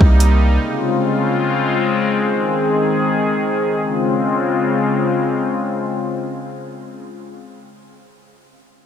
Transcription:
Already playing: C3 G3 A#3 D#4, downlifter
0.01 C2, kick
0.20 closed hi-hat
0.61 C#3 G#3 C4 F4
2.22 D#3 G#4
3.83 C#3 G#3 C4 F4

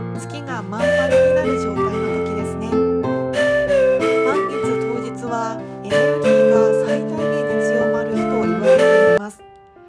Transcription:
Already playing: A#2 F3
0.15 F4
0.48 F3
0.79 F2 D5
1.10 C3 C5
1.43 C4 A4
1.75 C3 G4
1.91 A4
2.07 F2
2.39 C3
2.71 C4 A4
3.03 C3 C5
3.35 C3 D5
3.67 G3 C5
4.00 E4 A4
4.31 G3 G4
4.50 A4
4.63 C3
4.95 G3
5.27 E4
5.59 G3
5.91 D3 D5
6.23 A3 C5
6.55 A4
6.86 A3 D5
7.17 D3 D5
7.50 A3
7.81 A4
8.12 A3 F4 A4
8.43 F3
8.61 G4 C5
8.75 C4 A4 D5
9.07 F3

